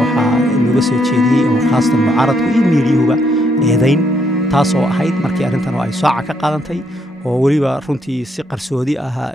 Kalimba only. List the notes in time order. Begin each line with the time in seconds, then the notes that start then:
Already playing: D#3 B3
0.18 B4
0.32 B3
0.60 F#4
0.73 B3
1.03 F#4
1.16 B3
1.31 D#4
1.60 D#3 A#3
1.75 F#4
2.06 A#3
2.23 A#4
2.38 A#3
2.71 F#4
2.88 D#4
3.23 F#4
3.41 A#3
3.58 D#3 D#4
3.63 F#4 A#4
3.70 D#5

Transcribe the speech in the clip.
waxaa looga soo jeediyey khaasatan mucaaradku iyo miidiyuhuba eedayn taasoo ahayd markii arrintan oo ay sooca ka qaadantay oo weliba runtii si qarsoodi ah